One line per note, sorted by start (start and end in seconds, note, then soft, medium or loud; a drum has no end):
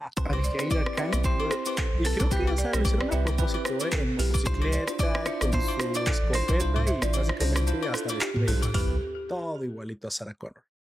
0.17 0.49 C2 loud
0.17 0.38 C4 medium
0.17 0.38 E4 medium
0.17 0.38 G4 medium
0.17 0.38 B4 loud
0.17 0.71 C5 loud
0.17 kick loud
0.17 shaker medium
0.33 0.44 C5 medium
0.33 high agogo medium
0.44 0.52 D5 medium
0.44 shaker medium
0.59 0.95 C4 medium
0.59 0.95 E4 medium
0.59 0.95 G4 medium
0.59 0.95 B4 medium
0.59 cross-stick loud
0.59 shaker medium
0.71 1.25 D5 loud
0.71 kick loud
0.71 high agogo medium
0.71 shaker medium
0.86 cross-stick medium
0.97 1.22 C4 medium
0.97 1.22 E4 medium
0.97 1.22 G4 medium
0.97 1.23 B4 medium
0.97 1.06 E5 medium
0.97 cross-stick loud
0.97 shaker soft
1.13 1.33 B1 medium
1.13 cross-stick medium
1.13 high agogo medium
1.13 shaker medium
1.24 1.63 C4 loud
1.24 1.63 E4 medium
1.24 1.63 G4 medium
1.24 1.63 C5 loud
1.24 2.08 C5 loud
1.24 kick loud
1.24 shaker medium
1.40 high agogo medium
1.51 1.59 C5 medium
1.51 cross-stick loud
1.51 shaker medium
1.66 1.85 C4 medium
1.66 1.85 E4 medium
1.66 1.86 G4 medium
1.66 1.86 B4 medium
1.66 high agogo medium
1.66 shaker medium
1.77 1.86 A4 medium
1.77 kick medium
1.77 clap loud
1.77 shaker medium
1.93 2.14 B1 medium
2.04 2.26 C4 medium
2.04 2.26 E4 medium
2.04 2.26 G4 medium
2.04 2.32 A4 medium
2.04 2.13 B4 medium
2.04 2.26 B4 medium
2.04 open hi-hat medium
2.04 shaker soft
2.20 2.29 B1 medium
2.20 kick medium
2.20 high agogo medium
2.20 shaker medium
2.31 2.63 C2 loud
2.31 2.52 C4 medium
2.31 2.52 E4 medium
2.31 2.52 G4 medium
2.31 3.35 G4 medium
2.31 2.53 B4 loud
2.31 kick loud
2.31 shaker medium
2.47 high agogo medium
2.58 2.66 D5 medium
2.58 shaker medium
2.73 3.02 B1 loud
2.73 3.09 C4 medium
2.73 3.09 E4 medium
2.73 3.09 G4 medium
2.73 3.09 B4 medium
2.73 2.80 C5 medium
2.73 cross-stick medium
2.73 shaker medium
2.85 kick loud
2.85 high agogo medium
2.85 shaker medium
3.01 3.12 D5 medium
3.01 cross-stick medium
3.11 3.44 C2 medium
3.11 3.37 C4 medium
3.11 3.37 E4 medium
3.11 3.37 G4 medium
3.11 3.37 B4 medium
3.11 3.20 E5 medium
3.11 shaker soft
3.27 cross-stick loud
3.27 high agogo medium
3.27 shaker medium
3.38 3.77 C4 medium
3.38 3.77 E4 medium
3.38 3.77 G4 medium
3.38 3.77 B4 loud
3.38 kick loud
3.38 shaker medium
3.54 high agogo medium
3.65 3.74 C5 medium
3.65 cross-stick loud
3.65 shaker medium
3.80 4.00 C4 medium
3.80 4.00 E4 medium
3.80 4.00 G4 medium
3.80 4.00 B4 medium
3.80 high agogo medium
3.80 shaker medium
3.92 4.00 A4 medium
3.92 kick medium
3.92 clap loud
3.92 shaker medium
4.18 4.39 B1 loud
4.18 4.40 C4 medium
4.18 4.40 E4 medium
4.18 4.40 G4 medium
4.18 4.27 G4 medium
4.18 4.40 B4 medium
4.18 open hi-hat medium
4.18 shaker medium
4.34 kick medium
4.34 high agogo medium
4.34 shaker medium
4.45 4.78 C2 loud
4.45 4.67 D4 medium
4.45 4.67 E4 medium
4.45 4.67 F4 medium
4.45 4.67 C5 loud
4.45 5.00 C5 loud
4.45 kick loud
4.45 shaker medium
4.61 4.73 C5 medium
4.61 high agogo medium
4.73 4.81 D5 medium
4.73 shaker medium
4.88 5.23 D4 medium
4.88 5.23 E4 medium
4.88 5.23 F4 medium
4.88 5.23 C5 medium
4.88 cross-stick medium
4.88 shaker medium
4.99 5.54 D5 loud
4.99 kick loud
4.99 high agogo medium
4.99 shaker medium
5.15 cross-stick loud
5.26 5.51 D4 medium
5.26 5.51 E4 medium
5.26 5.51 F4 medium
5.26 5.51 C5 medium
5.26 5.34 E5 medium
5.26 cross-stick loud
5.26 shaker soft
5.41 5.62 A1 medium
5.41 cross-stick medium
5.41 high agogo medium
5.41 shaker medium
5.53 5.91 D4 loud
5.53 5.91 E4 medium
5.53 5.92 F4 medium
5.53 5.92 C5 loud
5.53 5.96 C5 loud
5.53 kick loud
5.53 shaker medium
5.68 high agogo medium
5.80 5.88 C5 medium
5.80 cross-stick loud
5.80 shaker medium
5.94 6.14 D4 medium
5.94 6.14 E4 medium
5.94 6.14 F4 medium
5.94 6.14 C5 medium
5.94 6.35 D5 loud
5.94 high agogo medium
5.94 shaker medium
6.06 6.15 A4 medium
6.06 kick medium
6.06 clap loud
6.06 shaker medium
6.22 6.42 A1 medium
6.33 6.54 D4 medium
6.33 6.54 E4 medium
6.33 6.54 F4 medium
6.33 6.41 C5 medium
6.33 6.55 C5 medium
6.33 7.37 C5 medium
6.33 open hi-hat medium
6.33 shaker medium
6.48 6.57 B1 medium
6.48 kick medium
6.48 high agogo medium
6.48 shaker medium
6.60 6.92 C2 loud
6.60 6.81 D4 medium
6.60 6.81 E4 medium
6.60 6.81 F4 medium
6.60 6.81 C5 loud
6.60 shaker medium
6.76 mid tom medium
6.76 high agogo medium
6.87 6.95 E5 medium
6.87 shaker medium
7.02 7.31 A1 medium
7.02 7.38 D4 medium
7.02 7.38 E4 medium
7.02 7.38 F4 medium
7.02 7.38 C5 medium
7.02 7.08 D5 medium
7.02 cross-stick medium
7.02 shaker medium
7.14 high agogo medium
7.14 shaker medium
7.29 7.35 C5 medium
7.29 cross-stick medium
7.40 7.72 C2 loud
7.40 7.65 D4 medium
7.40 7.65 E4 medium
7.40 7.66 F4 medium
7.40 7.48 C5 medium
7.40 7.66 C5 medium
7.40 open hi-hat medium
7.40 shaker soft
7.56 cross-stick loud
7.56 high agogo medium
7.56 shaker medium
7.67 8.06 D4 medium
7.67 8.06 E4 medium
7.67 8.06 F4 medium
7.67 8.06 C5 loud
7.67 shaker medium
7.83 high agogo medium
7.94 8.02 A4 medium
7.94 cross-stick medium
7.94 shaker medium
8.09 8.28 D4 medium
8.09 8.28 E4 medium
8.09 8.29 F4 medium
8.09 8.29 C5 medium
8.09 high agogo medium
8.09 shaker medium
8.20 8.29 G4 medium
8.20 clap loud
8.20 shaker medium
8.36 mid tom loud
8.47 8.68 B1 loud
8.47 8.69 D4 medium
8.47 8.69 E4 medium
8.47 8.69 F4 medium
8.47 8.56 A4 medium
8.47 8.69 C5 medium
8.47 open hi-hat medium
8.47 shaker medium
8.62 mid tom medium
8.62 high agogo medium
8.62 shaker medium
8.74 8.99 C2 loud
8.74 8.95 C4 medium
8.74 8.95 E4 medium
8.74 8.99 G4 medium
8.74 8.95 G4 medium
8.74 8.95 B4 loud
8.74 kick loud
8.74 floor tom loud
8.74 open hi-hat medium
8.74 high agogo medium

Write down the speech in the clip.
Abigail Arcane. Y creo que, o sea, lo hicieron a propósito, ¿eh? en motocicleta, con su escopeta y básicamente hasta vestida igual. Todo igualito a Sarah Connor.